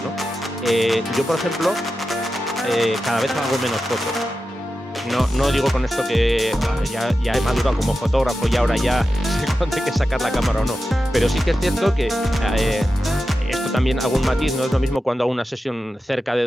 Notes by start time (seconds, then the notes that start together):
Already playing: G2 D3 A#3 F4 G4 A5
0.19 A#3 D4 G4 A4, clap, open hi-hat, shekere
0.34 closed hi-hat, shekere
0.43 clap, shekere
0.58 closed hi-hat
0.67 clap, open hi-hat, shekere
0.81 closed hi-hat, shekere
0.91 clap, shekere
1.05 A#3 D4 G4 A4, closed hi-hat
1.15 clap, open hi-hat, shekere
1.29 open hi-hat, shekere
1.39 A#3 D4 G4 A4, clap, shekere
1.53 clap, closed hi-hat
1.62 F4, clap, open hi-hat, shekere
1.77 clap, closed hi-hat, shekere
1.86 clap, shekere
2.01 clap
2.10 A#3 D4 F4 G4 A#4, clap, open hi-hat, shekere
2.24 clap, closed hi-hat, shekere
2.34 A#3 D4 G4 A4, clap, shekere
2.48 clap, closed hi-hat
2.58 C4, clap, open hi-hat, shekere
2.72 clap, closed hi-hat, shekere
2.81 clap, shekere
2.96 clap, closed hi-hat
3.05 clap, open hi-hat, shekere
3.20 clap, closed hi-hat, shekere
3.29 A#3 C4 D4 G4 A4, clap, shekere
3.36 clap
3.44 clap, closed hi-hat
3.48 clap
3.53 clap, open hi-hat, shekere
3.60 clap
3.67 clap, closed hi-hat, shekere
3.72 clap
3.77 clap, shekere
3.84 clap
3.91 clap
3.96 clap
4.00 A#3 D4 G4 A4, clap, open hi-hat, shekere
4.08 clap
4.14 A#3, clap, closed hi-hat, shekere
4.20 clap
4.96 snare
5.10 snare
5.20 G1 G3 D4 G4 A4 A#4, kick, crash, shekere
5.34 closed hi-hat
5.43 F4, open hi-hat, shekere
5.58 closed hi-hat, shekere
5.67 kick, clap
5.74 A#3
5.91 F4, open hi-hat, shekere
6.06 closed hi-hat, shekere
6.15 kick, shekere
6.29 closed hi-hat
6.39 A5, open hi-hat, shekere
6.53 F1, closed hi-hat, shekere
6.62 A#4, kick, clap
6.77 closed hi-hat
6.86 open hi-hat, shekere
7.00 closed hi-hat, shekere
7.10 kick, shekere
7.25 closed hi-hat
7.34 G1 G4, open hi-hat, shekere
7.47 G4, closed hi-hat, shekere
7.58 kick, clap, shekere
7.72 G1
7.81 open hi-hat, shekere
7.95 closed hi-hat, shekere
8.05 kick, shekere
8.20 closed hi-hat
8.29 open hi-hat, shekere
8.43 A1, kick, clap, closed hi-hat, shekere
8.53 kick, clap, shekere
8.67 closed hi-hat
8.77 open hi-hat, shekere
8.91 G1, open hi-hat, shekere
9.01 G1, kick, shekere
9.15 closed hi-hat
9.24 F4, open hi-hat, shekere
9.39 closed hi-hat, shekere
9.48 kick, clap
9.72 F4, open hi-hat, shekere
9.86 closed hi-hat, shekere
9.96 kick, shekere
10.10 closed hi-hat
10.20 C4 F5, open hi-hat, shekere
10.34 F1, closed hi-hat, shekere
10.43 kick, clap, shekere
10.58 closed hi-hat
10.67 open hi-hat, shekere
10.82 closed hi-hat, shekere
10.91 C4, kick, shekere
11.05 closed hi-hat
11.14 G1, open hi-hat, shekere
11.29 closed hi-hat, shekere
11.39 kick, clap, shekere
11.53 G1
11.62 open hi-hat, shekere
11.76 A#3, closed hi-hat, shekere
11.86 kick, shekere
12.01 closed hi-hat
12.10 A#3, open hi-hat, shekere
12.24 F1, kick, clap, closed hi-hat, shekere
12.34 kick, clap, shekere
12.48 closed hi-hat
12.58 open hi-hat, shekere
12.72 open hi-hat, shekere
12.81 G1 C5, kick, shekere
12.96 closed hi-hat
13.04 F4, open hi-hat, shekere
13.20 closed hi-hat, shekere
13.29 kick, clap
13.53 F4, open hi-hat, shekere
13.67 closed hi-hat, shekere
13.77 kick, shekere
13.91 closed hi-hat
14.00 A5, open hi-hat, shekere
14.15 F1, closed hi-hat, shekere
14.24 A#4, kick, clap, shekere
14.39 closed hi-hat
14.48 open hi-hat, shekere
14.63 closed hi-hat, shekere
14.72 kick, shekere
14.86 closed hi-hat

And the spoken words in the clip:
¿no? Eh, yo, por ejemplo, cada vez hago menos fotos. No, no digo con esto que ah, ya, ya, he madurado como fotógrafo y ahora ya sé cuándo hay que sacar la cámara o no, pero mm. sí que es cierto que eh, esto también hago un matiz, no es lo mismo cuando hago una sesión cerca de